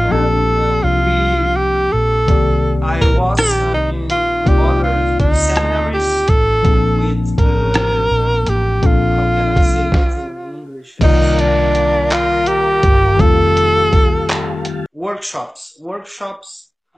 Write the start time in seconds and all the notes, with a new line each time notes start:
Already playing: F4
0.09 A#1 F3 A#3 C4 D4 A4
0.14 G4
0.84 C2 F4
1.56 G4
1.92 A#1 A4
2.26 C2 D#3 A#3 C4 D5, kick, closed hi-hat
2.31 G4
3.01 A#1 A#4, kick, closed hi-hat
3.37 G4, cross-stick, closed hi-hat
3.74 C2 D#4
4.10 A#1 F4, closed hi-hat
4.45 C2 A#3 C4 D#4 G4 D5, kick, closed hi-hat
4.50 F4
4.84 F4
5.20 D2 D#4, kick, closed hi-hat
5.56 cross-stick, closed hi-hat
5.94 G4
6.28 A1 A4, kick, closed hi-hat
6.62 A#1 F3 A#3 C4, kick, closed hi-hat
6.67 D4 G#4
6.74 A5
7.38 A1 A#4, kick, closed hi-hat
7.74 cross-stick, closed hi-hat
8.11 A#1
8.46 A1 G4, closed hi-hat
8.81 A#1 F3 A#3 C4 D4 A4, kick, closed hi-hat
8.86 F4
9.56 C2, kick, closed hi-hat
9.92 kick, snare
10.99 C2 D3 G3 A#3 A#4 D5 F5 A#5 D6, kick, closed hi-hat, crash
11.04 D#3 D#4 F4
11.39 D4, closed hi-hat
11.75 closed hi-hat
12.10 F4, clap, closed hi-hat
12.46 G4, closed hi-hat
12.83 G1, kick, closed hi-hat
13.17 F1 D#3 G3 A3 G4 A4 A5, kick, closed hi-hat
13.21 C4 F4
13.57 closed hi-hat
13.93 kick, closed hi-hat
14.29 clap, closed hi-hat
14.65 closed hi-hat